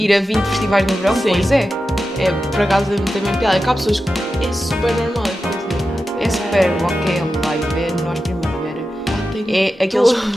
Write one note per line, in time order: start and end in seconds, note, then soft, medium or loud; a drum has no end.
0.34 0.71 G#1 loud
0.34 0.60 G#3 medium
0.34 0.80 C4 medium
0.34 0.60 C4 medium
0.34 0.80 D#4 medium
0.34 0.60 G4 loud
0.34 0.81 G4 medium
0.34 0.81 A#4 medium
0.34 kick loud
0.34 closed hi-hat medium
0.53 snare medium
0.53 closed hi-hat medium
0.61 closed hi-hat medium
0.80 kick medium
0.80 closed hi-hat soft
0.89 snare loud
0.89 closed hi-hat medium
1.07 1.15 C2 medium
1.07 1.22 G#3 medium
1.07 1.44 C4 medium
1.07 1.23 C4 medium
1.07 1.44 D#4 medium
1.07 1.23 G4 medium
1.07 1.45 G4 medium
1.07 1.45 C5 loud
1.07 closed hi-hat medium
1.16 closed hi-hat medium
1.34 1.42 G#1 medium
1.34 kick medium
1.34 snare medium
1.34 closed hi-hat soft
1.43 1.65 A#1 medium
1.43 kick loud
1.43 closed hi-hat medium
1.61 closed hi-hat soft
1.70 2.06 C4 medium
1.70 2.06 D#4 medium
1.70 2.06 G4 medium
1.70 2.06 A#4 loud
1.70 closed hi-hat medium
1.89 1.96 C2 medium
1.89 kick medium
1.89 closed hi-hat medium
1.98 snare medium
1.98 closed hi-hat medium
2.16 2.24 C2 loud
2.16 closed hi-hat soft
2.25 2.40 D#2 medium
2.25 2.46 G#3 medium
2.25 2.47 C4 medium
2.25 2.52 C4 medium
2.25 2.53 D#4 medium
2.25 2.47 G4 medium
2.25 2.53 G4 medium
2.25 2.53 A#4 medium
2.25 closed hi-hat medium
2.43 2.51 D2 medium
2.43 closed hi-hat medium
2.52 2.89 C#2 loud
2.52 2.78 C4 medium
2.52 2.78 C#4 medium
2.52 2.78 F4 medium
2.52 closed hi-hat medium
2.71 snare medium
2.71 closed hi-hat soft
2.79 closed hi-hat medium
2.98 3.29 C4 medium
2.98 3.29 D#4 medium
2.98 3.30 F4 medium
2.98 3.30 G#4 medium
2.98 kick medium
2.98 closed hi-hat soft
3.07 snare loud
3.07 closed hi-hat medium
3.25 3.33 C2 medium
3.25 3.41 C4 medium
3.25 3.41 C#4 medium
3.25 3.41 F4 medium
3.25 closed hi-hat medium
3.34 kick medium
3.34 closed hi-hat medium
3.52 3.60 D#2 medium
3.52 3.90 C4 medium
3.52 3.90 D#4 medium
3.52 3.90 F4 medium
3.52 3.90 G4 medium
3.52 snare medium
3.52 closed hi-hat medium
3.62 3.84 C#2 medium
3.62 closed hi-hat medium
3.80 closed hi-hat soft
3.89 kick loud
3.89 closed hi-hat medium
4.06 4.15 F2 medium
4.06 4.22 C4 medium
4.06 4.23 C#4 medium
4.06 4.23 F4 medium
4.06 kick loud
4.06 closed hi-hat soft
4.16 4.43 C4 medium
4.16 4.44 D#4 medium
4.16 4.43 F4 medium
4.16 4.44 A#4 loud
4.16 snare loud
4.16 closed hi-hat medium
4.34 4.42 C2 medium
4.34 kick medium
4.34 closed hi-hat soft
4.43 4.58 D#2 loud
4.43 5.22 A#3 medium
4.43 5.22 C#4 medium
4.43 5.22 F4 medium
4.43 5.22 G#4 medium
4.43 closed hi-hat medium
4.61 4.69 E2 loud
4.61 closed hi-hat soft
4.70 5.07 D#2 loud
4.70 4.96 G#3 medium
4.70 4.96 C#4 medium
4.70 4.97 D#4 medium
4.70 kick loud
4.70 closed hi-hat medium
4.89 snare medium
4.89 closed hi-hat soft
4.98 closed hi-hat medium
5.16 kick medium
5.16 closed hi-hat soft
5.25 snare loud
5.25 closed hi-hat medium
5.43 5.51 F2 medium
5.43 5.59 G#3 medium
5.43 5.81 A#3 medium
5.43 5.59 C#4 medium
5.43 5.81 C#4 medium
5.43 5.59 D#4 medium
5.43 5.81 F4 medium
5.43 5.81 G4 loud
5.43 closed hi-hat medium
5.52 closed hi-hat medium
5.71 5.78 C#2 medium
5.71 kick medium
5.71 snare medium
5.71 closed hi-hat soft
5.79 6.02 D#2 medium
5.79 kick loud
5.79 closed hi-hat medium
5.98 closed hi-hat soft
6.07 6.42 A#3 medium
6.07 6.42 C#4 medium
6.07 6.43 F4 medium
6.07 6.43 A#4 medium
6.07 closed hi-hat medium
6.25 6.33 F2 medium
6.25 kick medium
6.25 closed hi-hat medium
6.34 snare loud
6.34 closed hi-hat medium
6.52 6.60 F2 medium
6.52 closed hi-hat medium
6.61 6.76 F2 medium
6.61 6.83 G#3 medium
6.61 7.07 A#3 medium
6.61 6.83 C#4 medium
6.61 7.08 C#4 medium
6.61 6.83 D#4 medium
6.61 7.08 F4 medium
6.61 7.08 G#4 medium
6.61 closed hi-hat medium
6.79 6.87 E2 medium
6.79 closed hi-hat soft
6.89 7.26 D#2 loud
6.89 7.15 G#3 medium
6.89 7.15 C#4 medium
6.89 7.15 D#4 loud
6.89 closed hi-hat medium
7.07 snare medium
7.07 closed hi-hat medium
7.16 closed hi-hat medium
7.34 7.66 A#3 medium
7.34 7.66 C#4 medium
7.34 7.66 F4 medium
7.34 7.66 A#4 medium
7.34 kick medium
7.34 closed hi-hat soft
7.43 snare loud
7.43 closed hi-hat medium
7.61 7.69 C#2 medium
7.61 7.77 G#3 medium
7.61 7.77 C#4 medium
7.61 7.77 D#4 medium
7.61 closed hi-hat medium
7.70 kick medium
7.70 closed hi-hat medium
7.89 7.96 F2 medium
7.89 8.26 A#3 medium
7.89 8.27 C#4 medium
7.89 8.27 F4 medium
7.89 8.27 G#4 medium
7.89 closed hi-hat medium
7.98 8.20 D#2 medium
7.98 closed hi-hat medium
8.16 closed hi-hat soft
8.25 kick loud
8.25 closed hi-hat medium
8.43 8.51 G#2 medium
8.43 8.52 G#3 medium
8.43 8.52 C#4 medium
8.43 8.53 D#4 medium
8.43 kick medium
8.43 closed hi-hat medium
8.53 8.88 A#3 medium
8.53 8.88 C#4 medium
8.53 8.88 F4 medium
8.53 8.88 G#4 loud
9.06 9.33 G#1 loud
9.06 9.29 G#3 medium
9.06 9.33 A#3 medium
9.06 9.29 C4 medium
9.06 9.33 C4 medium
9.06 9.33 D#4 medium
9.06 9.29 G4 medium
9.06 9.33 G4 medium
9.06 kick loud
9.06 snare loud